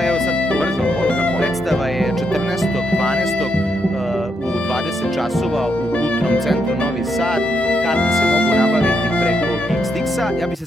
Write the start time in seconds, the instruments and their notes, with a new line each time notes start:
Already playing: grand piano C2, cello G3, violin E5
0.20 grand piano C4
0.50 grand piano E4 G4, violin D5
0.79 grand piano A1, cello F3, violin C5
1.09 grand piano C4, violin F5
1.27 violin E5
1.39 grand piano F4 A4, violin D5
1.69 grand piano A#1, cello F3, violin C5
2.00 grand piano G3, violin A#4
2.17 violin C5
2.30 grand piano F4 G4, violin D5
2.61 grand piano C2, cello G3, violin E5
2.92 grand piano G3
3.23 grand piano E4
3.54 grand piano G2
3.84 grand piano G3
4.14 grand piano G4
4.44 grand piano F2, cello A3, violin D5
4.74 grand piano A3
5.03 grand piano C4 F4, violin C5
5.33 grand piano A#1, cello A#3, violin A#4
5.62 grand piano A#3
5.92 grand piano D4 F4, violin D5
6.21 grand piano C2, violin C5
6.50 grand piano G3, violin A#4
6.67 violin C5
6.79 grand piano C4, violin D5
7.07 grand piano A#4, violin E5
7.37 grand piano G4
7.65 grand piano A#4
7.93 grand piano F2, cello A3, violin F5
8.22 grand piano F3
8.52 grand piano C4 A4, violin E5
8.80 grand piano A#1, cello F3, violin D5
9.10 grand piano F3, violin F5
9.28 violin E5
9.41 grand piano D4 A#4, violin D5
9.70 grand piano C2, cello F3, violin C5
10.00 grand piano C4
10.29 grand piano F4 G4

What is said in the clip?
je, evo sad, Brzo, posta, posta. predstava je 14. 12. uh, u 20 časova u Kulturnom centru Novi Sad. Karte se mogu nabaviti preko Geekstixa. Ja bi se